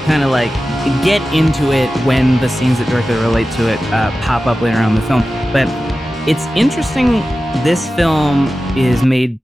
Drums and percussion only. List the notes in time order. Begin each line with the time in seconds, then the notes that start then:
0.08 snare, open hi-hat
0.31 open hi-hat
0.55 kick, open hi-hat
0.68 snare
0.79 open hi-hat
1.02 snare, open hi-hat
1.25 open hi-hat
1.48 kick, open hi-hat
1.72 open hi-hat
1.94 snare, open hi-hat
2.16 kick, crash
2.64 open hi-hat
2.87 snare, open hi-hat
3.11 open hi-hat
3.34 kick, open hi-hat
3.57 open hi-hat
3.81 snare
4.03 mid tom
4.15 floor tom
4.26 kick, open hi-hat
4.73 snare, open hi-hat
4.97 kick
5.20 kick, open hi-hat
5.43 kick
5.66 snare, open hi-hat
5.90 kick
6.14 open hi-hat
6.60 snare, open hi-hat
6.84 kick
7.07 kick, open hi-hat
7.30 kick
7.53 snare, open hi-hat
8.00 kick, open hi-hat
8.46 snare, open hi-hat
8.70 kick
8.92 kick, open hi-hat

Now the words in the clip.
kind of like get into it when the scenes that directly relate to it uh, pop up later on in the film. But it's interesting. This film is made